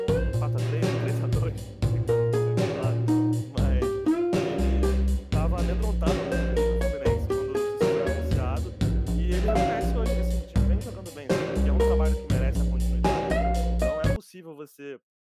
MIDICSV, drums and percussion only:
0, 0, Header, 1, 2, 480
1, 0, Start_track
1, 0, Tempo, 498339
1, 87, Time_signature, 7, 3, 24, 8
1, 13641, End_track
2, 0, Start_track
2, 0, Title_t, "Drums"
2, 77, Note_on_c, 9, 42, 81
2, 80, Note_on_c, 9, 36, 98
2, 173, Note_off_c, 9, 42, 0
2, 176, Note_off_c, 9, 36, 0
2, 316, Note_on_c, 9, 42, 55
2, 413, Note_off_c, 9, 42, 0
2, 556, Note_on_c, 9, 38, 29
2, 556, Note_on_c, 9, 42, 55
2, 652, Note_off_c, 9, 38, 0
2, 652, Note_off_c, 9, 42, 0
2, 794, Note_on_c, 9, 38, 102
2, 794, Note_on_c, 9, 42, 78
2, 890, Note_off_c, 9, 38, 0
2, 890, Note_off_c, 9, 42, 0
2, 1038, Note_on_c, 9, 42, 57
2, 1135, Note_off_c, 9, 42, 0
2, 1273, Note_on_c, 9, 42, 72
2, 1278, Note_on_c, 9, 36, 92
2, 1369, Note_off_c, 9, 42, 0
2, 1374, Note_off_c, 9, 36, 0
2, 1515, Note_on_c, 9, 42, 52
2, 1611, Note_off_c, 9, 42, 0
2, 1753, Note_on_c, 9, 42, 69
2, 1757, Note_on_c, 9, 36, 95
2, 1850, Note_off_c, 9, 42, 0
2, 1854, Note_off_c, 9, 36, 0
2, 1997, Note_on_c, 9, 42, 53
2, 2093, Note_off_c, 9, 42, 0
2, 2239, Note_on_c, 9, 42, 56
2, 2336, Note_off_c, 9, 42, 0
2, 2479, Note_on_c, 9, 38, 99
2, 2479, Note_on_c, 9, 42, 73
2, 2575, Note_off_c, 9, 38, 0
2, 2575, Note_off_c, 9, 42, 0
2, 2719, Note_on_c, 9, 42, 59
2, 2816, Note_off_c, 9, 42, 0
2, 2964, Note_on_c, 9, 42, 74
2, 3060, Note_off_c, 9, 42, 0
2, 3202, Note_on_c, 9, 42, 56
2, 3299, Note_off_c, 9, 42, 0
2, 3443, Note_on_c, 9, 42, 77
2, 3444, Note_on_c, 9, 36, 100
2, 3540, Note_off_c, 9, 36, 0
2, 3540, Note_off_c, 9, 42, 0
2, 3688, Note_on_c, 9, 42, 60
2, 3785, Note_off_c, 9, 42, 0
2, 3929, Note_on_c, 9, 42, 57
2, 4025, Note_off_c, 9, 42, 0
2, 4169, Note_on_c, 9, 38, 98
2, 4169, Note_on_c, 9, 42, 75
2, 4266, Note_off_c, 9, 38, 0
2, 4266, Note_off_c, 9, 42, 0
2, 4413, Note_on_c, 9, 38, 33
2, 4413, Note_on_c, 9, 42, 59
2, 4509, Note_off_c, 9, 38, 0
2, 4509, Note_off_c, 9, 42, 0
2, 4648, Note_on_c, 9, 38, 30
2, 4648, Note_on_c, 9, 42, 75
2, 4744, Note_off_c, 9, 38, 0
2, 4744, Note_off_c, 9, 42, 0
2, 4888, Note_on_c, 9, 42, 56
2, 4984, Note_off_c, 9, 42, 0
2, 5128, Note_on_c, 9, 36, 104
2, 5130, Note_on_c, 9, 42, 72
2, 5224, Note_off_c, 9, 36, 0
2, 5226, Note_off_c, 9, 42, 0
2, 5370, Note_on_c, 9, 38, 32
2, 5370, Note_on_c, 9, 42, 56
2, 5467, Note_off_c, 9, 38, 0
2, 5467, Note_off_c, 9, 42, 0
2, 5606, Note_on_c, 9, 42, 56
2, 5703, Note_off_c, 9, 42, 0
2, 5842, Note_on_c, 9, 38, 100
2, 5842, Note_on_c, 9, 42, 72
2, 5938, Note_off_c, 9, 38, 0
2, 5938, Note_off_c, 9, 42, 0
2, 6082, Note_on_c, 9, 38, 33
2, 6082, Note_on_c, 9, 42, 57
2, 6178, Note_off_c, 9, 38, 0
2, 6178, Note_off_c, 9, 42, 0
2, 6321, Note_on_c, 9, 42, 73
2, 6418, Note_off_c, 9, 42, 0
2, 6563, Note_on_c, 9, 42, 57
2, 6659, Note_off_c, 9, 42, 0
2, 6799, Note_on_c, 9, 42, 80
2, 6803, Note_on_c, 9, 36, 107
2, 6895, Note_off_c, 9, 42, 0
2, 6899, Note_off_c, 9, 36, 0
2, 7045, Note_on_c, 9, 42, 60
2, 7141, Note_off_c, 9, 42, 0
2, 7286, Note_on_c, 9, 42, 56
2, 7382, Note_off_c, 9, 42, 0
2, 7527, Note_on_c, 9, 38, 99
2, 7527, Note_on_c, 9, 42, 76
2, 7624, Note_off_c, 9, 38, 0
2, 7624, Note_off_c, 9, 42, 0
2, 7771, Note_on_c, 9, 42, 62
2, 7868, Note_off_c, 9, 42, 0
2, 8007, Note_on_c, 9, 42, 81
2, 8008, Note_on_c, 9, 36, 98
2, 8103, Note_off_c, 9, 42, 0
2, 8104, Note_off_c, 9, 36, 0
2, 8247, Note_on_c, 9, 42, 59
2, 8343, Note_off_c, 9, 42, 0
2, 8486, Note_on_c, 9, 42, 81
2, 8487, Note_on_c, 9, 36, 109
2, 8582, Note_off_c, 9, 42, 0
2, 8583, Note_off_c, 9, 36, 0
2, 8729, Note_on_c, 9, 42, 60
2, 8825, Note_off_c, 9, 42, 0
2, 8971, Note_on_c, 9, 38, 32
2, 8971, Note_on_c, 9, 42, 57
2, 9067, Note_off_c, 9, 38, 0
2, 9067, Note_off_c, 9, 42, 0
2, 9210, Note_on_c, 9, 38, 104
2, 9210, Note_on_c, 9, 42, 73
2, 9306, Note_off_c, 9, 38, 0
2, 9306, Note_off_c, 9, 42, 0
2, 9445, Note_on_c, 9, 42, 59
2, 9541, Note_off_c, 9, 42, 0
2, 9684, Note_on_c, 9, 42, 78
2, 9780, Note_off_c, 9, 42, 0
2, 9922, Note_on_c, 9, 42, 55
2, 10018, Note_off_c, 9, 42, 0
2, 10166, Note_on_c, 9, 42, 78
2, 10169, Note_on_c, 9, 36, 102
2, 10263, Note_off_c, 9, 42, 0
2, 10265, Note_off_c, 9, 36, 0
2, 10411, Note_on_c, 9, 42, 59
2, 10507, Note_off_c, 9, 42, 0
2, 10647, Note_on_c, 9, 42, 52
2, 10744, Note_off_c, 9, 42, 0
2, 10886, Note_on_c, 9, 38, 105
2, 10886, Note_on_c, 9, 42, 81
2, 10982, Note_off_c, 9, 38, 0
2, 10982, Note_off_c, 9, 42, 0
2, 11127, Note_on_c, 9, 42, 64
2, 11223, Note_off_c, 9, 42, 0
2, 11368, Note_on_c, 9, 42, 82
2, 11464, Note_off_c, 9, 42, 0
2, 11606, Note_on_c, 9, 42, 60
2, 11702, Note_off_c, 9, 42, 0
2, 11846, Note_on_c, 9, 42, 89
2, 11847, Note_on_c, 9, 36, 106
2, 11942, Note_off_c, 9, 42, 0
2, 11943, Note_off_c, 9, 36, 0
2, 12086, Note_on_c, 9, 42, 67
2, 12182, Note_off_c, 9, 42, 0
2, 12326, Note_on_c, 9, 42, 62
2, 12422, Note_off_c, 9, 42, 0
2, 12564, Note_on_c, 9, 38, 105
2, 12564, Note_on_c, 9, 42, 85
2, 12661, Note_off_c, 9, 38, 0
2, 12661, Note_off_c, 9, 42, 0
2, 12807, Note_on_c, 9, 42, 65
2, 12904, Note_off_c, 9, 42, 0
2, 13044, Note_on_c, 9, 42, 83
2, 13140, Note_off_c, 9, 42, 0
2, 13284, Note_on_c, 9, 42, 61
2, 13380, Note_off_c, 9, 42, 0
2, 13524, Note_on_c, 9, 36, 107
2, 13525, Note_on_c, 9, 42, 82
2, 13621, Note_off_c, 9, 36, 0
2, 13621, Note_off_c, 9, 42, 0
2, 13641, End_track
0, 0, End_of_file